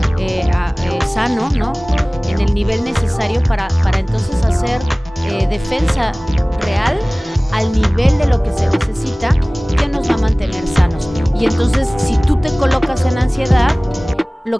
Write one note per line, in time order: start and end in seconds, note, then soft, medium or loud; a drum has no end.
0.00 0.10 B1 medium
0.00 0.19 E2 medium
0.00 14.14 E4 medium
0.00 14.14 B4 medium
0.00 7.81 A5 medium
0.00 kick loud
0.00 clap loud
0.00 closed hi-hat medium
0.18 0.35 D1 medium
0.18 0.30 B2 medium
0.18 closed hi-hat soft
0.28 0.40 E2 medium
0.28 open hi-hat loud
0.42 0.72 B1 medium
0.42 0.54 D2 medium
0.42 closed hi-hat soft
0.53 0.57 E2 loud
0.53 kick loud
0.53 closed hi-hat medium
0.67 0.70 E3 medium
0.77 0.87 E1 loud
0.77 0.93 E2 loud
0.77 open hi-hat loud
0.91 1.00 B2 medium
0.91 closed hi-hat soft
1.01 1.06 E2 medium
1.01 kick loud
1.01 clap loud
1.01 closed hi-hat medium
1.15 1.27 A2 medium
1.15 closed hi-hat soft
1.26 1.33 E2 loud
1.26 open hi-hat loud
1.40 1.48 E3 medium
1.40 closed hi-hat soft
1.50 1.60 E1 loud
1.50 1.66 E2 loud
1.50 kick loud
1.50 closed hi-hat medium
1.64 1.76 B2 medium
1.64 closed hi-hat soft
1.75 1.86 E2 medium
1.75 open hi-hat medium
1.88 2.05 B1 medium
1.88 2.00 D2 medium
1.88 closed hi-hat soft
1.98 2.04 E2 loud
1.98 kick loud
1.98 clap loud
1.98 closed hi-hat medium
2.13 2.30 D1 medium
2.13 2.16 E3 medium
2.13 closed hi-hat soft
2.23 2.39 E2 loud
2.23 open hi-hat loud
2.37 2.68 B1 medium
2.37 2.46 B2 medium
2.37 closed hi-hat soft
2.48 2.52 E2 medium
2.48 kick loud
2.48 closed hi-hat medium
2.62 2.74 A2 medium
2.72 2.80 E2 loud
2.72 open hi-hat loud
2.86 2.95 E3 medium
2.86 closed hi-hat medium
2.96 3.12 E2 loud
2.96 kick loud
2.96 clap loud
2.96 closed hi-hat medium
3.10 3.22 B2 medium
3.10 closed hi-hat soft
3.21 3.32 E2 medium
3.21 open hi-hat loud
3.35 3.47 D2 loud
3.35 closed hi-hat medium
3.45 3.55 E1 loud
3.45 3.50 E2 loud
3.45 kick loud
3.45 closed hi-hat medium
3.59 3.63 E3 medium
3.59 closed hi-hat soft
3.70 3.85 E2 loud
3.70 open hi-hat medium
3.83 4.00 B1 medium
3.83 3.92 B2 medium
3.83 closed hi-hat medium
3.94 3.99 E2 medium
3.94 kick loud
3.94 clap loud
3.94 closed hi-hat medium
4.08 4.25 D1 medium
4.08 4.20 A2 medium
4.08 closed hi-hat soft
4.18 4.26 E2 loud
4.18 open hi-hat loud
4.32 4.63 B1 medium
4.32 4.41 E3 medium
4.32 closed hi-hat medium
4.43 4.58 E2 loud
4.43 kick loud
4.43 closed hi-hat medium
4.56 4.69 B2 medium
4.67 4.77 E1 loud
4.67 4.79 E2 medium
4.67 open hi-hat loud
4.81 4.93 D2 loud
4.81 closed hi-hat medium
4.91 4.96 E2 loud
4.91 kick loud
4.91 clap loud
4.91 closed hi-hat medium
5.05 5.09 E3 medium
5.05 closed hi-hat soft
5.16 5.31 E2 loud
5.16 open hi-hat loud
5.30 5.39 B2 medium
5.30 closed hi-hat medium
5.40 5.51 E1 loud
5.40 5.45 E2 medium
5.40 kick loud
5.40 closed hi-hat medium
5.54 5.66 A2 medium
5.54 closed hi-hat soft
5.65 5.72 E2 loud
5.65 open hi-hat loud
5.79 5.96 B1 medium
5.79 5.87 E3 medium
5.79 closed hi-hat medium
5.89 6.04 E2 loud
5.89 kick loud
5.89 clap loud
5.89 closed hi-hat medium
6.03 6.20 D1 medium
6.03 6.15 B2 medium
6.03 closed hi-hat soft
6.14 6.25 E2 medium
6.14 open hi-hat loud
6.27 6.58 B1 medium
6.27 6.39 D2 loud
6.27 closed hi-hat medium
6.38 6.43 E2 loud
6.38 kick loud
6.38 closed hi-hat medium
6.38 reverse cymbal medium
6.52 6.55 E3 medium
6.62 6.78 E2 loud
6.62 clap medium
6.62 open hi-hat loud
6.76 6.85 B2 medium
6.76 kick medium
6.76 closed hi-hat medium
6.86 6.97 G1 medium
6.86 6.91 E2 medium
6.86 kick loud
6.86 clap loud
6.86 closed hi-hat medium
7.01 7.08 E1 medium
7.01 7.13 A2 medium
7.01 closed hi-hat soft
7.11 7.19 E2 loud
7.11 open hi-hat loud
7.25 7.34 E3 medium
7.25 closed hi-hat medium
7.35 7.46 E1 loud
7.35 7.40 E2 medium
7.35 14.14 E3 medium
7.35 14.14 D4 medium
7.35 11.25 G4 medium
7.35 kick loud
7.35 closed hi-hat medium
7.35 crash medium
7.35 shaker soft
7.49 7.61 A2 medium
7.49 closed hi-hat soft
7.60 7.68 E2 loud
7.60 open hi-hat loud
7.60 shaker medium
7.74 7.91 B1 medium
7.74 7.82 D2 medium
7.74 closed hi-hat medium
7.74 shaker soft
7.79 9.00 G5 medium
7.84 8.00 E2 loud
7.84 kick loud
7.84 clap loud
7.84 closed hi-hat medium
7.84 shaker soft
7.98 8.15 D1 medium
7.98 8.10 B2 medium
7.98 closed hi-hat soft
8.09 8.20 E2 medium
8.09 open hi-hat loud
8.09 shaker medium
8.22 8.53 B1 medium
8.22 8.35 D2 loud
8.22 closed hi-hat medium
8.22 shaker soft
8.33 8.38 E2 loud
8.33 kick loud
8.33 closed hi-hat medium
8.33 shaker soft
8.47 8.50 E3 medium
8.57 8.68 E1 loud
8.57 8.73 E2 loud
8.57 open hi-hat loud
8.57 shaker medium
8.71 8.80 B2 medium
8.71 closed hi-hat medium
8.71 shaker soft
8.81 8.86 E2 medium
8.81 14.14 F#5 medium
8.81 kick loud
8.81 clap loud
8.81 closed hi-hat medium
8.81 shaker soft
8.96 9.08 A2 medium
8.96 closed hi-hat soft
9.06 9.14 E2 loud
9.06 open hi-hat loud
9.06 shaker medium
9.20 9.29 D2 medium
9.20 closed hi-hat medium
9.20 shaker soft
9.31 9.41 E1 loud
9.31 9.46 E2 loud
9.31 kick loud
9.31 closed hi-hat medium
9.31 shaker soft
9.44 9.56 B2 medium
9.44 closed hi-hat soft
9.55 9.66 E2 medium
9.55 open hi-hat loud
9.55 shaker medium
9.69 9.86 B1 medium
9.69 9.81 D2 loud
9.69 closed hi-hat medium
9.69 shaker soft
9.79 9.84 E2 loud
9.79 kick loud
9.79 clap loud
9.79 closed hi-hat medium
9.79 shaker soft
9.93 10.10 D1 medium
9.93 9.97 E3 medium
9.93 closed hi-hat soft
10.04 10.19 E2 loud
10.04 open hi-hat loud
10.04 shaker medium
10.18 10.48 B1 medium
10.18 10.26 B2 medium
10.18 closed hi-hat medium
10.18 shaker soft
10.28 10.33 E2 medium
10.28 kick loud
10.28 closed hi-hat medium
10.28 shaker soft
10.42 10.54 A2 medium
10.52 10.60 E2 loud
10.52 open hi-hat loud
10.52 shaker medium
10.66 10.75 D2 medium
10.66 closed hi-hat medium
10.66 shaker soft
10.77 10.92 E2 loud
10.77 kick loud
10.77 clap loud
10.77 closed hi-hat medium
10.77 shaker soft
10.91 11.03 B2 medium
10.91 closed hi-hat soft
11.01 11.13 E2 medium
11.01 open hi-hat loud
11.01 shaker medium
11.15 11.27 D2 loud
11.15 closed hi-hat medium
11.15 shaker soft
11.26 11.36 E1 medium
11.26 11.30 E2 loud
11.26 14.14 F#4 medium
11.26 kick loud
11.26 closed hi-hat medium
11.26 shaker soft
11.39 11.43 E3 medium
11.39 closed hi-hat soft
11.50 11.65 E2 loud
11.50 open hi-hat loud
11.50 shaker medium
11.64 11.81 B1 medium
11.64 11.73 B2 medium
11.64 closed hi-hat soft
11.64 shaker soft
11.74 11.79 E2 medium
11.74 kick loud
11.74 clap loud
11.74 closed hi-hat medium
11.74 shaker soft
11.88 12.05 D1 medium
11.88 12.00 A2 medium
11.88 closed hi-hat soft
11.99 12.07 E2 loud
11.99 open hi-hat loud
11.99 shaker medium
12.13 12.43 B1 medium
12.13 12.21 D2 medium
12.13 closed hi-hat soft
12.13 shaker soft
12.23 12.39 E2 loud
12.23 kick loud
12.23 closed hi-hat medium
12.23 shaker soft
12.37 12.49 B2 medium
12.48 12.58 E1 loud
12.48 12.59 E2 medium
12.48 open hi-hat loud
12.48 shaker medium
12.62 12.74 D2 loud
12.62 closed hi-hat medium
12.62 shaker soft
12.72 12.77 E2 loud
12.72 kick loud
12.72 clap loud
12.72 closed hi-hat medium
12.72 shaker soft
12.86 12.89 E3 medium
12.86 closed hi-hat soft
12.97 13.12 E2 loud
12.97 open hi-hat loud
12.97 shaker medium
13.10 13.19 B2 medium
13.10 closed hi-hat soft
13.10 shaker soft
13.21 13.31 E1 loud
13.21 13.26 E2 medium
13.21 kick loud
13.21 closed hi-hat medium
13.21 shaker soft
13.35 13.47 A2 medium
13.35 closed hi-hat soft
13.45 13.53 E2 loud
13.45 open hi-hat loud
13.45 shaker medium
13.59 13.76 B1 medium
13.59 13.68 D2 medium
13.59 closed hi-hat soft
13.59 shaker soft
13.69 13.85 E2 loud
13.69 kick loud
13.69 clap loud
13.69 closed hi-hat medium
13.69 shaker soft
13.84 14.00 D1 medium
13.84 13.96 B2 medium
13.84 closed hi-hat soft
13.94 14.05 E2 medium
13.94 open hi-hat loud
13.94 shaker medium
14.08 14.14 B1 medium
14.08 14.14 D2 loud
14.08 closed hi-hat soft
14.08 shaker soft